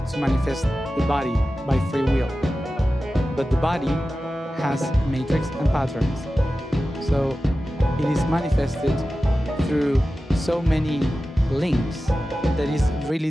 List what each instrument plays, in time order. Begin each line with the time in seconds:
Already playing: upright bass E1, steel-string acoustic guitar E3 G#3 B3 E4
0.13 steel-string acoustic guitar E3 G#3 B3 E4, tenor saxophone B4, upright piano B4 E5 G#5, muted upright bass stroke, closed hi-hat
0.26 upright bass B1, steel-string acoustic guitar E2 B2 E3 G#3 B3 E4, upright piano B4 E5 G#5, tenor saxophone D5, kick, snare, closed hi-hat
0.49 steel-string acoustic guitar E3 G#3 B3 E4, tenor saxophone B4, upright piano B4 E5 G#5, muted upright bass stroke, snare, closed hi-hat
0.62 upright bass A1, steel-string acoustic guitar A2 E3 A3 C#4 E4, tenor saxophone A4, upright piano C#5 E5 A5, kick, closed hi-hat
0.85 steel-string acoustic guitar A3 C#4 E4, upright piano C#5 E5 A5, tenor saxophone C#5, muted upright bass stroke, closed hi-hat
0.98 upright bass C#2, steel-string acoustic guitar A2 E3 A3 C#4 E4, upright piano C#5 E5 G#5, snare, closed hi-hat
1.20 steel-string acoustic guitar A3 C#4 E4, upright piano C#5 E5 A5, muted upright bass stroke, closed hi-hat
1.34 upright bass C#2, steel-string acoustic guitar E3 A3 C#4 E4, upright piano C#5 E5 A5, kick, closed hi-hat
1.56 steel-string acoustic guitar A3 C#4 E4, upright piano C#5 E5 A5, muted upright bass stroke, closed hi-hat
1.70 upright bass F#2, steel-string acoustic guitar A2 E3 A3 C#4 E4, upright piano C#5 E5 A5, tenor saxophone C#5, kick, snare, closed hi-hat
1.92 steel-string acoustic guitar A3 C#4 E4, tenor saxophone A4, upright piano C#5 E5 A5, muted upright bass stroke, snare, closed hi-hat
2.06 upright bass B1, steel-string acoustic guitar B2 D#3 A3 B3 F#4, tenor saxophone B4, upright piano B4 D#5 F#5, kick, closed hi-hat
2.28 steel-string acoustic guitar A3 B3 F#4, tenor saxophone G#4, upright piano B4 D#5 F#5, muted upright bass stroke, closed hi-hat
2.42 upright bass D#2, steel-string acoustic guitar B2 D#3 A3 B3 F#4, tenor saxophone C#4, upright piano B4 D#5 F#5, snare, closed hi-hat
2.64 steel-string acoustic guitar A3 B3 F#4, tenor saxophone F#4, upright piano B4 D#5 F#5, muted upright bass stroke, closed hi-hat
2.79 upright bass B1, steel-string acoustic guitar D#3 A3 B3 F#4, tenor saxophone C#4, upright piano B4 D#5 F#5, kick, closed hi-hat
3.00 tenor saxophone G#3, steel-string acoustic guitar A3 B3 F#4, upright piano B4 D#5 G#5, closed hi-hat
3.14 upright bass D#2, steel-string acoustic guitar B2 D#3 A3 B3 F#4, tenor saxophone B3, upright piano B4 D#5 F#5, kick, snare, closed hi-hat
3.36 tenor saxophone G#3, steel-string acoustic guitar A3 B3 F#4, upright piano B4 D#5 F#5, muted upright bass stroke, snare, closed hi-hat
3.50 upright bass E1, steel-string acoustic guitar E2 B2 E3 G#3 B3 E4, tenor saxophone E3, upright piano B4 E5 G#5, kick, closed hi-hat
3.72 steel-string acoustic guitar E3 G#3 B3 E4, tenor saxophone F#3, upright piano B4 E5 G#5, muted upright bass stroke, closed hi-hat
3.86 upright bass G#1, steel-string acoustic guitar E2 B2 E3 G#3 B3 E4, tenor saxophone E3, upright piano B4 E5 G#5, snare, closed hi-hat
4.08 tenor saxophone E3, steel-string acoustic guitar E3 G#3 B3 E4, upright piano B4 E5 G#5, muted upright bass stroke, closed hi-hat
4.21 steel-string acoustic guitar E3 G#3 B3 E4, upright piano B4 E5 G#5
4.44 steel-string acoustic guitar E3 G#3 B3 E4, upright piano B4 E5 G#5
4.57 steel-string acoustic guitar E2 B2 E3 G#3 B3 E4, upright piano B4 E5 G#5, snare
4.70 snare
4.79 steel-string acoustic guitar E3 G#3 B3 E4, upright piano B4 E5 G#5, snare
4.94 upright bass E1, steel-string acoustic guitar E2 B2 E3 G#3 B3 E4, kick, ride
5.16 steel-string acoustic guitar E3 G#3 B3 E4, upright piano G#4, muted upright bass stroke, ride
5.29 upright bass G#1, steel-string acoustic guitar E2 B2 E3 G#3 B3 E4, upright piano B4, snare, ride
5.51 upright piano E3 G#3 B3 C#5, steel-string acoustic guitar E3 G#3 B3 E4, muted upright bass stroke, ride
5.64 upright bass E1, steel-string acoustic guitar E3 G#3 B3 E4, upright piano D#5, kick, ride
5.68 upright piano E5
5.87 steel-string acoustic guitar E3 G#3 B3 E4, muted upright bass stroke, ride
6.01 upright bass G#1, steel-string acoustic guitar E2 B2 E3 G#3 B3 E4, kick, snare, ride
6.23 steel-string acoustic guitar E3 G#3 B3 E4, upright piano C#5, muted upright bass stroke, ride
6.37 upright bass E1, steel-string acoustic guitar E2 B2 E3 G#3 B3 E4, upright piano B4, kick, ride
6.59 steel-string acoustic guitar E3 G#3 B3 E4, upright piano F#4, muted upright bass stroke, ride
6.72 upright bass G#1, steel-string acoustic guitar E2 B2 E3 G#3 B3 E4, upright piano G#4, snare, ride
6.94 upright piano E3 G#3 B3 G#4, steel-string acoustic guitar E3 G#3 B3 E4, muted upright bass stroke, ride
7.07 upright bass A1, steel-string acoustic guitar E3 G#3 B3 E4, kick, ride
7.30 steel-string acoustic guitar E3 G#3 B3 E4, muted upright bass stroke, ride
7.44 upright bass C#2, steel-string acoustic guitar E2 B2 E3 G#3 B3 E4, kick, snare, ride
7.66 upright piano E3 G#3 B3, steel-string acoustic guitar E3 G#3 B3 E4, muted upright bass stroke, snare, ride
7.78 upright bass E1, steel-string acoustic guitar E2 B2 E3 G#3 B3 E4, upright piano E3 G#3 B3 B4 G5, kick, ride
7.82 upright piano G#5
8.00 steel-string acoustic guitar E3 G#3 B3 E4, upright piano B4, muted upright bass stroke, ride
8.04 upright piano G#5
8.14 upright bass G#1, steel-string acoustic guitar E2 B2 E3 G#3 B3 E4, upright piano B4, snare, ride
8.18 upright piano G#5
8.36 steel-string acoustic guitar E3 G#3 B3 E4, muted upright bass stroke, ride
8.40 upright piano D5 F#5
8.50 upright bass E1, steel-string acoustic guitar E3 G#3 B3 E4, upright piano E3 G#3 B3 D5, kick, ride
8.54 upright piano F#5
8.72 steel-string acoustic guitar E3 G#3 B3 E4, upright piano D5, muted upright bass stroke, ride
8.76 upright piano F#5
8.85 upright bass G#1, steel-string acoustic guitar E2 B2 E3 G#3 B3 E4, upright piano G#4, kick, snare, ride
8.90 upright piano E5
9.08 steel-string acoustic guitar E3 G#3 B3 E4, upright piano G#4 E5, muted upright bass stroke, ride
9.22 upright bass B1, steel-string acoustic guitar B2 D#3 A3 B3 F#4, upright piano G4, kick, ride
9.26 upright piano E5
9.44 upright piano D#3 A3 C#4, steel-string acoustic guitar A3 B3 F#4, ride
9.48 upright piano D#5
9.58 upright bass D#2, steel-string acoustic guitar B2 D#3 A3 B3 F#4, snare, ride
9.80 steel-string acoustic guitar A3 B3 F#4, muted upright bass stroke, ride
9.93 upright bass E2, steel-string acoustic guitar D#3 A3 B3 F#4, kick, ride
10.15 steel-string acoustic guitar A3 B3 F#4, muted upright bass stroke, ride
10.29 upright bass D#2, steel-string acoustic guitar B2 D#3 A3 B3 F#4, kick, snare, ride
10.51 steel-string acoustic guitar A3 B3 F#4, muted upright bass stroke, ride
10.65 upright bass E1, steel-string acoustic guitar E2 B2 E3 G#3 B3 E4, kick, ride
10.86 upright piano E3 G#3 B3, steel-string acoustic guitar E3 G#3 B3 E4, muted upright bass stroke, ride
11.01 upright bass G#1, steel-string acoustic guitar E2 B2 E3 G#3 B3 E4, snare, ride
11.23 steel-string acoustic guitar E3 G#3 B3 E4, muted upright bass stroke, ride
11.36 upright bass E1, steel-string acoustic guitar E3 G#3 B3 E4, kick, ride
11.58 steel-string acoustic guitar E3 G#3 B3 E4, muted upright bass stroke, ride
11.72 upright bass G#1, steel-string acoustic guitar E2 B2 E3 G#3 B3 E4, kick, snare, ride
11.94 steel-string acoustic guitar E3 G#3 B3 E4, muted upright bass stroke, ride
12.05 upright bass A1, steel-string acoustic guitar A2 E3 A3 C#4, upright piano G5, kick, ride
12.09 steel-string acoustic guitar E4, upright piano B4 G#5
12.29 steel-string acoustic guitar A3 C#4 E4, upright piano B4 G#5, muted upright bass stroke, ride
12.43 upright bass C#2, steel-string acoustic guitar A2 E3 A3 C#4 E4, upright piano B4 G#5, snare, ride
12.64 upright piano E3 A3 C#4 A4 F#5, steel-string acoustic guitar A3 C#4 E4, ride
12.78 upright bass C#2, steel-string acoustic guitar E3 A3 C#4 E4, upright piano A4 F#5, kick, ride
13.01 steel-string acoustic guitar A3 C#4 E4, upright piano A4 F#5, muted upright bass stroke, ride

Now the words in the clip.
to manifest the body by free will but the body has matrix and patterns. So it is manifested through so many links that is really